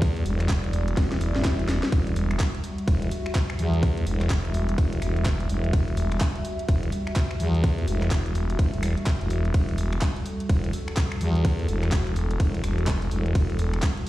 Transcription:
Already playing: fm bass E2, analog synth pad G3 F#4 D5
0.02 kick, closed hi-hat, ride
0.16 closed hi-hat
0.26 fm bass E1, open hi-hat
0.40 finger snap, clap, closed hi-hat
0.49 fm bass E1, kick, clap, closed hi-hat, ride
0.64 closed hi-hat
0.73 open hi-hat
0.88 closed hi-hat
0.97 fm bass E1, kick, snare, closed hi-hat, ride, swell
1.12 snare, closed hi-hat
1.21 open hi-hat
1.35 fm bass G1, snare
1.44 fm bass E1, kick, snare, clap, closed hi-hat, ride
1.59 closed hi-hat
1.69 snare, open hi-hat
1.83 snare, closed hi-hat
1.92 fm bass E1, analog synth pad E5, kick, closed hi-hat, ride
2.07 closed hi-hat
2.16 open hi-hat
2.31 finger snap, closed hi-hat
2.40 kick, clap, closed hi-hat, ride
2.55 closed hi-hat
2.64 open hi-hat
2.78 closed hi-hat
2.88 fm bass E1, kick, closed hi-hat, ride
3.02 closed hi-hat
3.11 open hi-hat
3.26 finger snap
3.35 kick, clap, closed hi-hat, ride
3.50 finger snap
3.59 fm bass E2, open hi-hat
3.74 closed hi-hat
3.83 kick, closed hi-hat, ride
3.97 closed hi-hat
4.07 fm bass E1, open hi-hat
4.21 finger snap, clap, closed hi-hat
4.30 fm bass E1, kick, clap, closed hi-hat, ride
4.45 closed hi-hat
4.54 open hi-hat
4.69 closed hi-hat
4.78 fm bass E1, kick, closed hi-hat, ride
4.93 closed hi-hat
5.02 fm bass E1, finger snap, open hi-hat
5.16 closed hi-hat
5.25 kick, clap, closed hi-hat, ride
5.40 closed hi-hat
5.49 fm bass E1, open hi-hat
5.64 closed hi-hat
5.73 fm bass E1, kick, closed hi-hat, ride
5.88 closed hi-hat
5.97 open hi-hat
6.12 finger snap, closed hi-hat
6.21 kick, clap, closed hi-hat, ride
6.36 closed hi-hat
6.45 open hi-hat
6.59 closed hi-hat
6.69 fm bass E1, kick, closed hi-hat, ride
6.83 closed hi-hat
6.92 open hi-hat
7.07 finger snap
7.16 kick, clap, closed hi-hat, ride
7.31 finger snap
7.40 fm bass E2, open hi-hat
7.55 closed hi-hat
7.64 kick, closed hi-hat, ride
7.78 closed hi-hat
7.88 fm bass E1, open hi-hat
8.02 finger snap, clap, closed hi-hat
8.11 fm bass E1, kick, clap, closed hi-hat, ride
8.26 closed hi-hat
8.35 open hi-hat
8.50 closed hi-hat
8.59 fm bass E1, kick, closed hi-hat, ride
8.74 fm bass E1, closed hi-hat
8.83 finger snap, open hi-hat
8.97 closed hi-hat
9.06 kick, clap, closed hi-hat, ride
9.21 fm bass E1, closed hi-hat
9.30 open hi-hat
9.45 closed hi-hat
9.54 fm bass E1, analog synth pad A4, kick, closed hi-hat, ride
9.69 closed hi-hat
9.78 open hi-hat
9.93 finger snap, closed hi-hat
10.02 kick, clap, closed hi-hat, ride
10.16 closed hi-hat
10.26 open hi-hat
10.40 closed hi-hat
10.49 fm bass E1, kick, closed hi-hat, ride
10.64 closed hi-hat
10.73 open hi-hat
10.88 finger snap
10.97 kick, clap, closed hi-hat, ride
11.12 finger snap
11.21 fm bass E2, open hi-hat
11.35 closed hi-hat
11.45 kick, closed hi-hat, ride
11.59 closed hi-hat
11.68 fm bass E1, open hi-hat
11.83 finger snap, clap, closed hi-hat
11.92 fm bass E1, kick, clap, closed hi-hat, ride
12.07 closed hi-hat
12.16 open hi-hat
12.31 closed hi-hat
12.40 fm bass E1, kick, closed hi-hat, ride
12.54 closed hi-hat
12.64 fm bass E1, finger snap, open hi-hat
12.78 closed hi-hat
12.87 kick, clap, closed hi-hat, ride
13.02 closed hi-hat
13.11 fm bass E1, open hi-hat
13.26 closed hi-hat
13.35 fm bass E1, kick, closed hi-hat, ride
13.50 closed hi-hat
13.59 open hi-hat
13.74 finger snap, closed hi-hat
13.82 kick, clap, closed hi-hat, ride
13.97 closed hi-hat

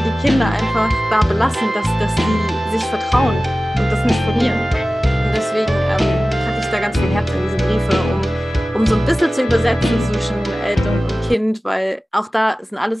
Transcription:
Already playing: fingered electric bass E2, grand piano E4 G4 B4 D5, tonewheel organ E4 G4 A4 C5, harmonica A5
0.25 fingered electric bass A1, clean electric guitar A2 G3 C4 E4, grand piano E4 G4 B4 C5, snare, ride
0.57 grand piano E4 G4 B4 C5, ride
0.62 harmonica G5 A5 C6
0.90 grand piano E4 G4 B4 C5, kick, ride
1.21 fingered electric bass E2, grand piano E4 G4 B4 D5, kick, ride
1.54 grand piano E4 G4 B4 C5, harmonica G5 A5 C6, ride
1.84 fingered electric bass A1, grand piano E4 G4 B4 C5, harmonica A5, ride
2.16 fingered electric bass E2, clean electric guitar A2 G3 C4 E4, grand piano E4 G4 B4 C5, harmonica G5 A5 C6, snare, ride
2.49 grand piano E4 G4 B4 C5, harmonica A5, ride
2.80 grand piano E4 G4 B4 C5, harmonica G5, ride
3.11 fingered electric bass F1, tonewheel organ D#3 C4 G4 A4, clean electric guitar F3 C4 D#4 A4, grand piano D#4 G4 A4 C5, kick, ride
3.17 harmonica A5
3.44 grand piano D#4 G4 A4 C5, harmonica G5, ride
3.75 fingered electric bass C2, grand piano D#4 G4 A4 B4, harmonica F5, ride
4.07 fingered electric bass F1, clean electric guitar F3 C4 D#4 A4, grand piano D#4 G4 A4 C5, harmonica G5, snare, ride
4.38 grand piano D#4 G4 A4 C5, harmonica F5, ride
4.70 grand piano D#4 G4 A4 C5, kick, ride
4.74 harmonica A4 C5 E5
5.03 fingered electric bass C2, grand piano D#4 G4 A4 B4, harmonica F5, kick, snare, ride
5.34 grand piano D#4 G4 A4 C5, harmonica E5, ride
5.66 fingered electric bass F1, grand piano D#4 G4 A4 C5, harmonica D5, ride
5.98 fingered electric bass C2, clean electric guitar F3 C4 D#4 A4, grand piano D#4 G4 A4 D#5, harmonica E5, snare, ride
6.30 grand piano D#4 G4 A4 C5, harmonica F5, ride
6.62 grand piano D#4 G4 A4 C5, ride
6.93 fingered electric bass E1, clean electric guitar E3 B3 D4 G#4, grand piano D4 E4 G#4 B4, tonewheel organ D4 E4 G#4, kick, ride
6.98 tonewheel organ B4
7.27 grand piano D4 E4 G#4 B4, ride
7.57 fingered electric bass B1, grand piano D4 E4 G#4 B4, ride
7.89 fingered electric bass E1, clean electric guitar E3 B3 D4 G#4, grand piano D4 E4 G#4 B4, snare, ride
8.22 grand piano D4 E4 G#4 B4, ride
8.54 grand piano D4 E4 G#4 B4, kick, ride
8.86 fingered electric bass B1, grand piano D4 E4 G#4 B4, kick, snare, ride
9.18 grand piano D4 E4 G#4 B4, ride
9.49 fingered electric bass E1, grand piano D4 E4 G#4 B4, ride
9.81 fingered electric bass B1, clean electric guitar E3 B3 D4 G#4, grand piano D4 E4 G#4 B4, snare, ride
10.13 grand piano D4 E4 G#4 B4 E5, ride
10.29 grand piano G#5
10.45 grand piano D4 E4 G#4 B4 B5, ride
10.76 fingered electric bass A1, clean electric guitar A2 G3 C4 E4, tonewheel organ B3 C4 E4 G4, grand piano C4 E4 G4 B4, kick, ride
11.07 grand piano C4 E4 G4 A4, ride

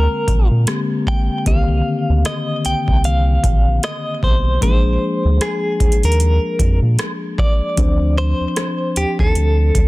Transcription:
Already playing: tine electric piano D3 G#3 A#3 C4 G5, clean electric guitar A#4
0.28 analog synth bass A#1, kick, closed hi-hat
0.51 analog synth bass A#2
0.66 tine electric piano D3 G#3 A#3 C4 G4, cross-stick, closed hi-hat
1.07 clean electric guitar G5, kick
1.45 analog synth bass C2, tine electric piano D3 A#3 C4 G4, clean electric guitar F5, kick, closed hi-hat
1.51 tine electric piano D#3
2.09 analog synth bass D2
2.25 clean electric guitar D#5, cross-stick, closed hi-hat
2.65 analog synth bass C2, clean electric guitar G5, closed hi-hat
2.88 analog synth bass C2, kick
3.04 clean electric guitar F5, closed hi-hat
3.44 analog synth bass A#1, kick, closed hi-hat
3.83 clean electric guitar D#5, cross-stick, closed hi-hat
4.23 analog synth bass B1, clean electric guitar C5, kick
4.61 analog synth bass A#1, tine electric piano F3 G#3 A#3 C#4 G#4, clean electric guitar C5, kick, closed hi-hat
4.69 tine electric piano D4
5.25 analog synth bass D2
5.41 clean electric guitar G#4, cross-stick, closed hi-hat
5.80 analog synth bass D#2, kick, closed hi-hat
5.92 closed hi-hat
6.03 analog synth bass D#2, clean electric guitar A#4, closed hi-hat
6.12 closed hi-hat
6.20 closed hi-hat
6.59 analog synth bass F2, kick, closed hi-hat
6.82 analog synth bass A#2
6.99 cross-stick, closed hi-hat
7.38 clean electric guitar D5, kick
7.76 analog synth bass D2, tine electric piano F3 C4 D4 C5, kick, closed hi-hat
8.18 clean electric guitar C5
8.40 analog synth bass D#2
8.56 cross-stick, closed hi-hat
8.96 analog synth bass D#2, clean electric guitar G4, closed hi-hat
9.19 analog synth bass D#2, clean electric guitar A4, kick
9.35 analog synth bass D2, closed hi-hat
9.75 analog synth bass D2, kick, closed hi-hat

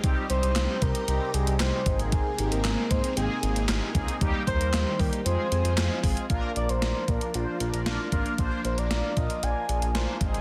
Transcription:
Already playing: string machine G3
0.03 analog synth bass C2, string machine C3 D#4, analog polysynth G3 C4 D#4 G4, kick, closed hi-hat
0.30 analog synth bass C2, analog polysynth G3, analog synth lead C5, closed hi-hat
0.43 analog synth bass C2, closed hi-hat
0.56 analog synth bass C2, analog polysynth G3 C4 D#4 G4, snare, clap, closed hi-hat
0.82 analog synth bass C3, analog polysynth G3 C4 D#4 G4, analog synth lead A#4, kick, closed hi-hat
0.95 closed hi-hat
1.08 analog synth bass C2, analog polysynth G3 C4 D#4 G4, closed hi-hat
1.34 analog synth bass C2, analog polysynth G3 C4 D#4 G4, analog synth lead G#4, closed hi-hat
1.47 analog synth bass C2, closed hi-hat
1.60 analog synth bass C2, analog polysynth G3 C4 D#4 G4, analog synth lead C5, snare, clap, closed hi-hat
1.86 analog synth bass G#1, string machine G#3 A#3, analog polysynth A#3 C4 D#4 G#4, kick, closed hi-hat
1.99 closed hi-hat
2.12 analog synth lead G#4, kick, closed hi-hat
2.38 analog synth bass G#1, analog polysynth A#3 C4 D#4 G4, closed hi-hat
2.51 analog synth bass G#1, analog synth lead A#4, closed hi-hat
2.65 analog synth bass G#1, analog polysynth A#3 C4 D#4 G#4, snare, clap, closed hi-hat
2.90 analog synth bass G#2, analog polysynth A#3 C4 D#4 G#4, analog synth lead C5, kick, closed hi-hat
3.04 closed hi-hat
3.17 analog synth bass G#1, analog polysynth A#3 C4 D#4 G#4, analog synth lead G#4, closed hi-hat
3.43 analog synth bass G#1, analog polysynth A#3 C4 D#4 G#4, closed hi-hat
3.56 analog synth bass G#1, closed hi-hat
3.67 analog synth bass G#1, analog polysynth C4 D#4 G#4, analog synth lead G4, snare, clap, closed hi-hat
3.95 analog synth bass C#2, analog polysynth A#3 C4 D#4 G#4, kick, closed hi-hat
4.08 closed hi-hat
4.21 analog synth bass D#2, string machine D#3 G4, analog polysynth G3 A#3 D#4 G4, kick, closed hi-hat
4.47 analog synth bass D#2, analog polysynth G3 A#3 D#4 A#4, analog synth lead C5, kick, closed hi-hat
4.60 analog synth bass D#2, closed hi-hat
4.73 analog synth bass D#2, analog polysynth G3 A#3 D#4 G4, snare, clap, closed hi-hat
4.99 analog synth bass D#3, analog polysynth G3 A#3 D#4 G4, analog synth lead A#4, kick, open hi-hat
5.13 closed hi-hat
5.25 analog synth bass F2, string machine F3 C4 G#4, analog polysynth G#3 C4 F4 G#4, analog synth lead C5, closed hi-hat
5.52 analog synth bass F2, analog polysynth G#3 C4 F4 G#4, closed hi-hat
5.65 analog synth bass F2, closed hi-hat
5.78 analog synth bass F2, analog polysynth G#3 C4 F4 G#4, snare, clap, closed hi-hat
6.04 analog synth bass G#1, analog polysynth G#3 C4 F4 G#4, kick, open hi-hat
6.17 closed hi-hat
6.30 analog synth bass A#1, string machine F3 A#3 D4, analog polysynth A#3 D4 F4 A#4, kick, closed hi-hat
6.56 analog synth bass A#1, analog polysynth A#3 D4 F4 A#4, analog synth lead D5, closed hi-hat
6.69 analog synth bass A#1, analog synth lead C5, closed hi-hat
6.82 analog synth bass A#1, analog polysynth A#3 D4 F4 A#4, snare, closed hi-hat
7.08 analog synth bass A#2, analog polysynth A#3 D4 F4, analog synth lead A#4, kick, closed hi-hat
7.21 closed hi-hat
7.34 analog synth bass A#1, analog polysynth A#3 D4 F4 C5, analog synth lead F4, closed hi-hat
7.60 analog synth bass A#1, analog polysynth A#3 D4 F4 A#4, closed hi-hat
7.74 analog synth bass A#1, closed hi-hat
7.86 analog synth bass A#1, analog polysynth A#3 D4 F4 A#4, snare, closed hi-hat
8.12 analog synth bass G#1, analog polysynth A#3 D4 F4 A#4, kick, closed hi-hat
8.26 closed hi-hat
8.38 analog synth bass A#1, analog polysynth A#3 D4 F4 C5, kick, closed hi-hat
8.64 analog synth bass A#1, analog polysynth A#3 D4 F4 A#4, analog synth lead C5, closed hi-hat
8.78 analog synth bass A#1, analog synth lead D5, closed hi-hat
8.91 analog synth bass A#1, analog polysynth A#3 D4 F4 A#4, snare, closed hi-hat
9.17 analog synth bass A#2, analog polysynth A#3 D4 F4 A#4, analog synth lead D#5, kick, closed hi-hat
9.30 closed hi-hat
9.43 analog synth bass A#1, analog polysynth A#3 D4 F4 A#4, analog synth lead G#5, closed hi-hat
9.69 analog synth bass A#1, analog polysynth A#3 D4 F4 G#4, closed hi-hat
9.82 analog synth bass A#1, closed hi-hat
9.95 analog synth bass A#1, analog polysynth A#3 D4 F4 C5, snare, closed hi-hat
10.21 analog synth bass G#1, string machine C3 G#3 D#4, analog polysynth G#3 C4 D#4, kick, closed hi-hat
10.34 closed hi-hat

